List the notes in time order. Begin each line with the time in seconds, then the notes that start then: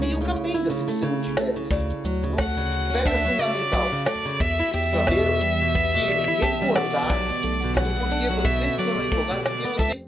Already playing: C#2 C#3 A3 E4
0.02 C#4, cabasa
0.21 C#3, cabasa
0.36 cabasa
0.54 E4, cabasa
0.70 C#3, cabasa
0.88 A3, cabasa
1.03 C#3
1.22 cabasa
1.37 A3, snare, cabasa
1.56 C#3, cabasa
1.71 D2 C#3 F#4 D5, kick, cabasa
1.90 cabasa
2.05 D2 F#3, cabasa
2.23 C#3, cabasa
2.38 A3 F#5, kick, snare, cabasa
2.57 C#3, cabasa
2.72 cabasa
2.90 C#4, cabasa
3.05 D4 E5, kick, cabasa
3.11 cabasa
3.15 cabasa
3.20 cabasa
3.25 F#3
3.39 C#3 D5, cabasa
3.58 cabasa
3.73 F#3, kick, cabasa
3.92 C#3
4.06 A3 D5, snare, cabasa
4.25 C#3, cabasa
4.40 E2 E3 B3 G4 E5, kick, cabasa
4.59 E4, cabasa
4.73 E2 G4 E5, cabasa
4.92 G3, cabasa
5.07 B2, kick, snare, cabasa
5.26 cabasa
5.41 G3, cabasa
5.60 B2, cabasa
5.74 B3, kick, cabasa
5.94 B2
6.08 D5, cabasa
6.27 E4, cabasa
6.42 G4 A5, kick, cabasa
6.62 G3
6.76 B2 D5 F#5, snare, cabasa
6.81 cabasa
6.85 cabasa
6.90 cabasa
6.94 cabasa
6.98 cabasa
7.02 cabasa
7.05 cabasa
7.09 B1 D3 F#3 A4 D5, kick, cabasa
7.28 B2, cabasa
7.43 B1 A3, cabasa
7.62 B2, cabasa
7.77 F#5, kick, snare, cabasa
7.96 B3, cabasa
8.11 D4, cabasa
8.30 F#3, cabasa
8.45 B2 E5, kick, cabasa
8.78 F#3 D5, cabasa
8.97 B2
9.12 A3, kick, cabasa
9.31 B2
9.46 D5, snare, cabasa
9.65 B3, cabasa
9.79 C#2 C#3 A3 E4 A4 E5, kick, cabasa